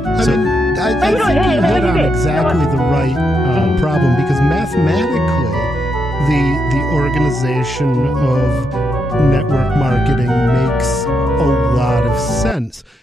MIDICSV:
0, 0, Header, 1, 2, 480
1, 0, Start_track
1, 0, Tempo, 774194
1, 526, Time_signature, 3, 2, 24, 8
1, 2444, Tempo, 803213
1, 4844, Tempo, 787402
1, 7622, End_track
2, 0, Start_track
2, 0, Title_t, "Pipe organ"
2, 0, Program_c, 0, 19
2, 34, Note_on_c, 0, 78, 73
2, 35, Note_on_c, 0, 33, 66
2, 35, Note_on_c, 0, 45, 65
2, 35, Note_on_c, 0, 66, 73
2, 142, Note_off_c, 0, 78, 0
2, 156, Note_on_c, 0, 80, 79
2, 188, Note_off_c, 0, 33, 0
2, 188, Note_off_c, 0, 45, 0
2, 264, Note_off_c, 0, 80, 0
2, 278, Note_on_c, 0, 37, 69
2, 279, Note_on_c, 0, 49, 67
2, 280, Note_on_c, 0, 81, 79
2, 430, Note_off_c, 0, 37, 0
2, 430, Note_off_c, 0, 49, 0
2, 431, Note_off_c, 0, 81, 0
2, 453, Note_off_c, 0, 66, 0
2, 527, Note_on_c, 0, 47, 73
2, 527, Note_on_c, 0, 62, 78
2, 528, Note_on_c, 0, 35, 69
2, 528, Note_on_c, 0, 80, 81
2, 630, Note_off_c, 0, 62, 0
2, 645, Note_on_c, 0, 64, 76
2, 675, Note_off_c, 0, 47, 0
2, 676, Note_off_c, 0, 35, 0
2, 748, Note_off_c, 0, 64, 0
2, 765, Note_on_c, 0, 66, 81
2, 766, Note_on_c, 0, 45, 72
2, 767, Note_on_c, 0, 33, 72
2, 914, Note_off_c, 0, 45, 0
2, 914, Note_off_c, 0, 66, 0
2, 915, Note_off_c, 0, 33, 0
2, 939, Note_off_c, 0, 80, 0
2, 1003, Note_on_c, 0, 62, 86
2, 1004, Note_on_c, 0, 47, 70
2, 1004, Note_on_c, 0, 78, 76
2, 1005, Note_on_c, 0, 35, 74
2, 1106, Note_off_c, 0, 62, 0
2, 1134, Note_on_c, 0, 64, 77
2, 1232, Note_off_c, 0, 64, 0
2, 1249, Note_on_c, 0, 66, 87
2, 1395, Note_off_c, 0, 66, 0
2, 1415, Note_off_c, 0, 35, 0
2, 1415, Note_off_c, 0, 47, 0
2, 1415, Note_off_c, 0, 78, 0
2, 1485, Note_on_c, 0, 40, 68
2, 1485, Note_on_c, 0, 76, 72
2, 1486, Note_on_c, 0, 52, 69
2, 1486, Note_on_c, 0, 68, 76
2, 1587, Note_off_c, 0, 68, 0
2, 1605, Note_on_c, 0, 69, 79
2, 1632, Note_off_c, 0, 40, 0
2, 1632, Note_off_c, 0, 76, 0
2, 1633, Note_off_c, 0, 52, 0
2, 1706, Note_off_c, 0, 69, 0
2, 1723, Note_on_c, 0, 50, 70
2, 1723, Note_on_c, 0, 78, 68
2, 1724, Note_on_c, 0, 71, 78
2, 1725, Note_on_c, 0, 38, 69
2, 1871, Note_off_c, 0, 78, 0
2, 1872, Note_off_c, 0, 50, 0
2, 1872, Note_off_c, 0, 71, 0
2, 1873, Note_off_c, 0, 38, 0
2, 1960, Note_on_c, 0, 40, 78
2, 1960, Note_on_c, 0, 64, 76
2, 1960, Note_on_c, 0, 79, 66
2, 1961, Note_on_c, 0, 52, 73
2, 2064, Note_off_c, 0, 64, 0
2, 2079, Note_on_c, 0, 66, 76
2, 2110, Note_off_c, 0, 40, 0
2, 2110, Note_off_c, 0, 52, 0
2, 2184, Note_off_c, 0, 66, 0
2, 2198, Note_on_c, 0, 42, 74
2, 2198, Note_on_c, 0, 54, 75
2, 2198, Note_on_c, 0, 67, 82
2, 2349, Note_off_c, 0, 42, 0
2, 2349, Note_off_c, 0, 54, 0
2, 2349, Note_off_c, 0, 67, 0
2, 2375, Note_off_c, 0, 79, 0
2, 2443, Note_on_c, 0, 80, 78
2, 2444, Note_on_c, 0, 53, 76
2, 2444, Note_on_c, 0, 65, 87
2, 2445, Note_on_c, 0, 41, 77
2, 2544, Note_off_c, 0, 65, 0
2, 2560, Note_on_c, 0, 66, 79
2, 2590, Note_off_c, 0, 41, 0
2, 2590, Note_off_c, 0, 53, 0
2, 2662, Note_off_c, 0, 66, 0
2, 2673, Note_on_c, 0, 68, 75
2, 2677, Note_on_c, 0, 37, 62
2, 2677, Note_on_c, 0, 49, 71
2, 2822, Note_off_c, 0, 68, 0
2, 2824, Note_off_c, 0, 37, 0
2, 2825, Note_off_c, 0, 49, 0
2, 2849, Note_off_c, 0, 80, 0
2, 2914, Note_on_c, 0, 42, 61
2, 2914, Note_on_c, 0, 54, 71
2, 2914, Note_on_c, 0, 70, 75
2, 2915, Note_on_c, 0, 82, 74
2, 3016, Note_off_c, 0, 70, 0
2, 3034, Note_on_c, 0, 71, 82
2, 3062, Note_off_c, 0, 42, 0
2, 3062, Note_off_c, 0, 54, 0
2, 3136, Note_off_c, 0, 71, 0
2, 3156, Note_on_c, 0, 40, 61
2, 3156, Note_on_c, 0, 52, 63
2, 3156, Note_on_c, 0, 73, 78
2, 3304, Note_off_c, 0, 40, 0
2, 3304, Note_off_c, 0, 52, 0
2, 3304, Note_off_c, 0, 73, 0
2, 3325, Note_off_c, 0, 82, 0
2, 3392, Note_on_c, 0, 74, 70
2, 3394, Note_on_c, 0, 35, 66
2, 3394, Note_on_c, 0, 47, 65
2, 3394, Note_on_c, 0, 83, 67
2, 3497, Note_off_c, 0, 74, 0
2, 3512, Note_on_c, 0, 71, 63
2, 3617, Note_off_c, 0, 71, 0
2, 3635, Note_on_c, 0, 69, 68
2, 3739, Note_off_c, 0, 69, 0
2, 3751, Note_on_c, 0, 67, 60
2, 3858, Note_off_c, 0, 67, 0
2, 3872, Note_on_c, 0, 66, 70
2, 3980, Note_off_c, 0, 66, 0
2, 3997, Note_on_c, 0, 64, 61
2, 4104, Note_off_c, 0, 64, 0
2, 4117, Note_on_c, 0, 62, 62
2, 4225, Note_off_c, 0, 62, 0
2, 4245, Note_on_c, 0, 64, 58
2, 4349, Note_off_c, 0, 64, 0
2, 4366, Note_on_c, 0, 66, 69
2, 4437, Note_off_c, 0, 35, 0
2, 4437, Note_off_c, 0, 47, 0
2, 4437, Note_off_c, 0, 83, 0
2, 4470, Note_off_c, 0, 66, 0
2, 4483, Note_on_c, 0, 67, 58
2, 4588, Note_off_c, 0, 67, 0
2, 4602, Note_on_c, 0, 69, 67
2, 4706, Note_off_c, 0, 69, 0
2, 4720, Note_on_c, 0, 71, 68
2, 4824, Note_off_c, 0, 71, 0
2, 4843, Note_on_c, 0, 50, 72
2, 4844, Note_on_c, 0, 38, 72
2, 4844, Note_on_c, 0, 71, 83
2, 4948, Note_off_c, 0, 71, 0
2, 4958, Note_on_c, 0, 73, 78
2, 4991, Note_off_c, 0, 50, 0
2, 4992, Note_off_c, 0, 38, 0
2, 5062, Note_off_c, 0, 73, 0
2, 5075, Note_on_c, 0, 49, 67
2, 5077, Note_on_c, 0, 37, 68
2, 5077, Note_on_c, 0, 74, 80
2, 5225, Note_off_c, 0, 37, 0
2, 5225, Note_off_c, 0, 49, 0
2, 5226, Note_off_c, 0, 74, 0
2, 5318, Note_on_c, 0, 35, 71
2, 5318, Note_on_c, 0, 47, 78
2, 5319, Note_on_c, 0, 67, 75
2, 5319, Note_on_c, 0, 71, 90
2, 5421, Note_off_c, 0, 71, 0
2, 5435, Note_on_c, 0, 73, 82
2, 5465, Note_off_c, 0, 47, 0
2, 5466, Note_off_c, 0, 35, 0
2, 5466, Note_off_c, 0, 67, 0
2, 5538, Note_off_c, 0, 73, 0
2, 5550, Note_on_c, 0, 33, 71
2, 5550, Note_on_c, 0, 45, 64
2, 5550, Note_on_c, 0, 74, 84
2, 5552, Note_on_c, 0, 66, 76
2, 5699, Note_off_c, 0, 33, 0
2, 5699, Note_off_c, 0, 45, 0
2, 5700, Note_off_c, 0, 74, 0
2, 5701, Note_off_c, 0, 66, 0
2, 5790, Note_on_c, 0, 31, 70
2, 5791, Note_on_c, 0, 43, 74
2, 5791, Note_on_c, 0, 67, 74
2, 5792, Note_on_c, 0, 76, 85
2, 5895, Note_off_c, 0, 76, 0
2, 5905, Note_on_c, 0, 78, 83
2, 5938, Note_off_c, 0, 31, 0
2, 5939, Note_off_c, 0, 43, 0
2, 6011, Note_off_c, 0, 78, 0
2, 6028, Note_on_c, 0, 33, 77
2, 6028, Note_on_c, 0, 79, 88
2, 6029, Note_on_c, 0, 45, 73
2, 6177, Note_off_c, 0, 33, 0
2, 6177, Note_off_c, 0, 79, 0
2, 6178, Note_off_c, 0, 45, 0
2, 6202, Note_off_c, 0, 67, 0
2, 6259, Note_on_c, 0, 78, 93
2, 6261, Note_on_c, 0, 34, 76
2, 6262, Note_on_c, 0, 70, 79
2, 6263, Note_on_c, 0, 46, 78
2, 6367, Note_off_c, 0, 78, 0
2, 6378, Note_on_c, 0, 76, 89
2, 6412, Note_off_c, 0, 34, 0
2, 6414, Note_off_c, 0, 46, 0
2, 6486, Note_off_c, 0, 76, 0
2, 6501, Note_on_c, 0, 35, 86
2, 6502, Note_on_c, 0, 74, 91
2, 6504, Note_on_c, 0, 47, 78
2, 6653, Note_off_c, 0, 35, 0
2, 6653, Note_off_c, 0, 74, 0
2, 6655, Note_off_c, 0, 47, 0
2, 6742, Note_on_c, 0, 37, 86
2, 6742, Note_on_c, 0, 73, 100
2, 6743, Note_on_c, 0, 49, 84
2, 6849, Note_off_c, 0, 73, 0
2, 6864, Note_on_c, 0, 71, 85
2, 6971, Note_off_c, 0, 71, 0
2, 6989, Note_on_c, 0, 73, 99
2, 7096, Note_off_c, 0, 70, 0
2, 7141, Note_off_c, 0, 73, 0
2, 7164, Note_off_c, 0, 37, 0
2, 7164, Note_off_c, 0, 49, 0
2, 7233, Note_on_c, 0, 35, 75
2, 7233, Note_on_c, 0, 74, 92
2, 7234, Note_on_c, 0, 71, 78
2, 7236, Note_on_c, 0, 47, 69
2, 7340, Note_off_c, 0, 71, 0
2, 7360, Note_on_c, 0, 69, 76
2, 7386, Note_off_c, 0, 35, 0
2, 7388, Note_off_c, 0, 47, 0
2, 7465, Note_off_c, 0, 69, 0
2, 7481, Note_on_c, 0, 45, 67
2, 7482, Note_on_c, 0, 33, 75
2, 7483, Note_on_c, 0, 67, 72
2, 7587, Note_off_c, 0, 67, 0
2, 7622, Note_off_c, 0, 33, 0
2, 7622, Note_off_c, 0, 45, 0
2, 7622, Note_off_c, 0, 74, 0
2, 7622, End_track
0, 0, End_of_file